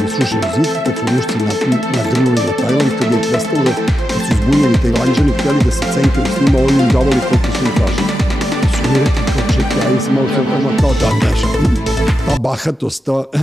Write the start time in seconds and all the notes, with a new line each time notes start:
Already playing: riser
0.10 E3 A3 C4 A4, closed hi-hat
0.21 A4 G5, cross-stick, snare, open hi-hat
0.31 E3 A3 C4 E4 A4, closed hi-hat
0.42 E5, snare, closed hi-hat
0.53 A4, closed hi-hat
0.64 E3 A3 C4 A4, open hi-hat
0.75 E5, closed hi-hat
0.85 E3 A3 C4 A4, closed hi-hat
0.96 E4 A4, closed hi-hat
1.07 E3 A3 C4 A4 G5, cross-stick, snare, open hi-hat
1.18 A4, closed hi-hat
1.29 E3 A3 C4 A4, snare, closed hi-hat
1.40 E3 A3 C4 E4 A4, closed hi-hat
1.50 A4, open hi-hat
1.61 E3 A3 C4 A4, snare, closed hi-hat
1.72 A3 E5, closed hi-hat
1.83 E3 A3 C4 A4, closed hi-hat
1.93 A4 E5, snare, open hi-hat
2.04 E3 A3 C4 E4 A4, closed hi-hat
2.15 A4, snare, closed hi-hat
2.26 A4, closed hi-hat
2.37 E3 A3 C4 A4 D5, open hi-hat
2.47 A4, closed hi-hat
2.58 E3 A3 C4 A4, closed hi-hat
2.69 E4 D5, closed hi-hat
2.80 E3 A3 C4 A4, cross-stick, snare, open hi-hat
2.91 A4, closed hi-hat
3.01 E3 A3 C4 A4 E5, snare, closed hi-hat
3.12 E3 A3 C4 E4 A4, closed hi-hat
3.23 A4, open hi-hat
3.34 E3 A3 C4 A4 E5, cross-stick, snare, closed hi-hat
3.44 A3 A4, closed hi-hat
3.55 E3 A3 C4 A4, closed hi-hat
3.66 A4 G5, cross-stick, snare, open hi-hat
3.77 E3 A3 C4 E4 A4, closed hi-hat
3.88 G5, kick, snare, closed hi-hat
3.99 F4 C5, closed hi-hat
4.09 F3 A3 C4 G4 C5, snare, open hi-hat
4.20 A5, closed hi-hat
4.31 F3 A3 C4 G4 C5, kick, snare, closed hi-hat
4.42 C4 C5, closed hi-hat
4.52 F3 G3 A3 C4 G4 C6, snare, open hi-hat
4.63 F4 C5, closed hi-hat
4.74 F3 A3 C4 G4 C5, kick, snare, closed hi-hat
4.85 F3 A3 C4 G4, closed hi-hat
4.96 C5, snare, open hi-hat
5.06 F3 A3 C4 F4 G4 C5, closed hi-hat
5.17 G3 G5, kick, snare, closed hi-hat
5.28 F3 A3 C4 G4 C5, closed hi-hat
5.39 F4 G5, snare, open hi-hat
5.50 F3 A3 C4 G4 C5, closed hi-hat
5.60 C5, kick, snare, closed hi-hat
5.71 F4 C5, closed hi-hat
5.82 F3 A3 C4 G4 F5, snare, open hi-hat
5.93 C5, closed hi-hat
6.04 F3 A3 C4 G4 C5, kick, snare, closed hi-hat
6.14 C4 F5, closed hi-hat
6.25 F3 G3 A3 C4 G4 C5, snare, open hi-hat
6.36 F4 C5, closed hi-hat
6.47 F3 A3 C4 G4 G5, kick, snare, closed hi-hat
6.57 F3 A3 C4 G4 C5, closed hi-hat
6.68 C5, snare, open hi-hat
6.79 F3 A3 C4 F4 G4 F5, closed hi-hat
6.90 G3 C5, kick, snare, closed hi-hat
7.01 F3 A3 C4 G4 C5, closed hi-hat
7.11 F4 F5, snare, open hi-hat
7.22 F3 A3 C4 G4 C5, closed hi-hat
7.33 A5, kick, snare, closed hi-hat
7.44 D4 D5, snare, closed hi-hat
7.55 D3 A3 B3 G4 D5, snare, open hi-hat
7.65 B5, snare, closed hi-hat
7.76 D3 A3 B3 G4 D5, kick, snare, closed hi-hat
7.87 B3 D5, snare, closed hi-hat
7.98 D3 G3 A3 B3 G4 B5, snare, open hi-hat
8.08 D4 D5, snare, closed hi-hat
8.19 D3 A3 B3 G4 D5, kick, snare, closed hi-hat
8.30 D3 A3 B3 G4, snare, closed hi-hat
8.41 D5, snare, open hi-hat
8.52 D3 A3 B3 D4 G4 D5, snare, closed hi-hat
8.62 G3 A5, kick, snare, closed hi-hat
8.73 D3 A3 B3 G4 D5, snare, closed hi-hat
8.84 D4 A5, snare, open hi-hat
8.95 D3 A3 B3 G4 D5, snare, closed hi-hat
9.06 D5, kick, snare, closed hi-hat
9.16 D4 D5, snare, closed hi-hat
9.27 D3 A3 B3 G4 G5, kick, snare, open hi-hat
9.38 D5, snare, closed hi-hat
9.49 D3 A3 B3 G4 D5, kick, snare, closed hi-hat
9.60 B3 G5, snare, closed hi-hat
9.70 D3 G3 A3 B3 G4 D5, snare, open hi-hat
9.81 D4 D5, snare, closed hi-hat
9.92 D3 A3 B3 G4, swell
10.03 D3 A3 B3 G4
10.24 D3 A3 B3 G4
10.46 D3 A3 B3 G4
10.67 D3 A3 B3 G4
10.78 A5, kick, closed hi-hat, crash
10.89 A1 A4, closed hi-hat
11.00 A1 C3 E3 A3 E4 A4, open hi-hat
11.11 A2 B5, closed hi-hat
11.22 C3 E3 A3 C4 E4 A4, kick, clap, closed hi-hat
11.32 A1 E4 A4, cross-stick, closed hi-hat
11.43 A1 C3 E3 A3 E4 C6, cross-stick, open hi-hat
11.54 A1 A4, cross-stick, closed hi-hat
11.65 C3 E3 A3 E4 A4, kick, closed hi-hat
11.76 A1 C3 E3 A3 E4, closed hi-hat
11.86 A1 A4, open hi-hat
11.97 A1 C3 E3 A3 E4 A4, closed hi-hat
12.08 A3 A5, kick, clap, closed hi-hat
12.19 A1 C3 E3 A3 E4 A4, closed hi-hat
12.29 A1 A4 A5, open hi-hat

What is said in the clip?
je srušen zid i kad su Rusi na, nagrnuli na Tajland, kad je prestalo da, kad su zbunjeni Tajlanđani hteli da se cenkaju s njima, ovi im davali koliko su im tražili. Pa su oni rekli kao čekaj, ajde se malo cenkamo, kao da, znaš, da. ta bahatost, ta